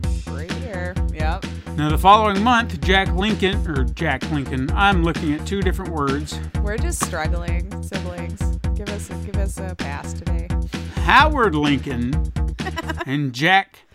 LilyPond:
<<
  \new Staff \with { instrumentName = "FM bass" } { \clef bass \time 4/4 \key e \lydian \tempo 4 = 129 e,8 e,8 e,8 e,8 e,8 e,8 e,8 e,8 | e,8 e,8 e,8 e,8 e,8 e,8 e,8 e,8 | dis,8 dis,8 dis,8 dis,8 dis,8 dis,8 dis,8 dis,8 | dis,8 dis,8 dis,8 dis,8 dis,8 dis,8 dis,8 dis,8 |
e,8 e,8 e,8 e,8 e,8 e,8 e,8 e,8 | e,8 e,8 e,8 e,8 e,8 e,8 e,8 e,8 | dis,8 dis,8 dis,8 dis,8 dis,8 dis,8 dis,8 dis,8 | }
  \new DrumStaff \with { instrumentName = "Drums" } \drummode { \time 4/4 <cymc hh bd>16 hh16 hh16 hh16 <hc hh sn>16 hh16 hh16 hh16 <hh bd>16 hh16 <hh bd>16 hh16 <hc hh sn>16 hh16 hho16 hh16 | <hh bd>16 hh16 hh16 hh16 <hc hh sn>16 hh16 hh16 hh16 <hh bd>16 hh16 <hh bd>16 hh16 <hc hh sn>16 hh16 <hho bd>16 hh16 | <hh bd>16 hh16 hh16 hh16 <hc hh sn>16 hh16 hh16 hh16 <hh bd>16 hh16 <hh bd>16 hh16 <hc hh sn>16 hh16 hho16 hh16 | <hh bd>16 hh16 hh16 hh16 <hc hh sn>16 hh16 hh16 hh16 <hh bd>16 hh16 <hh bd>16 hh16 <hc hh sn>16 hh16 <hh bd>16 hh16 |
<hh bd>16 hh16 hh16 hh16 <hc hh sn>16 hh16 hh16 hh16 <hh bd>16 hh16 <hh bd>16 hh16 <hc hh sn>16 hh16 hho16 hh16 | <hh bd>16 hh16 hh16 hh16 <hc hh sn>16 hh16 hh16 hh16 <hh bd>16 hh16 <hh bd>16 hh16 <hc hh sn>16 hh16 <hho bd>16 hh16 | <hh bd>16 hh16 hh16 hh16 <hc hh sn>16 hh16 hh16 hh16 <hh bd>16 hh16 <hh bd>16 hh16 <hc hh sn>16 hh16 hho16 hh16 | }
>>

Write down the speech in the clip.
Right here. Yep. Now, the following month, Jack Lincoln, or Jack Lincoln, I'm looking at two different words. We're just struggling, siblings. Give us a give us a pass today. Howard Lincoln and Jack